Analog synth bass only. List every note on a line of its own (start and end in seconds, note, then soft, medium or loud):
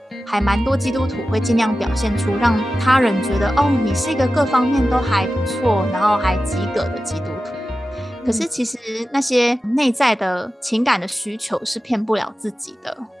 0.40 0.65 C2 medium
0.70 0.86 G2 medium
0.99 1.09 F2 medium
1.28 1.53 G2 medium
1.86 2.11 C2 medium
2.15 2.32 G2 medium
2.44 2.54 F2 medium
2.73 2.98 G2 medium
3.32 3.57 C2 loud
3.61 3.78 G2 medium
3.90 4.00 F2 medium
4.19 4.44 G2 medium
4.77 5.02 C2 loud
5.06 5.23 G2 medium
5.36 5.46 F2 medium
5.65 5.90 G2 medium
6.23 6.48 C2 loud
6.52 6.69 G2 medium
6.81 6.91 F2 medium
7.10 7.35 G2 medium
7.69 7.94 C2 loud
7.98 8.14 G2 medium
8.27 8.37 F2 medium
8.56 8.81 D#3 medium
9.14 9.39 C2 loud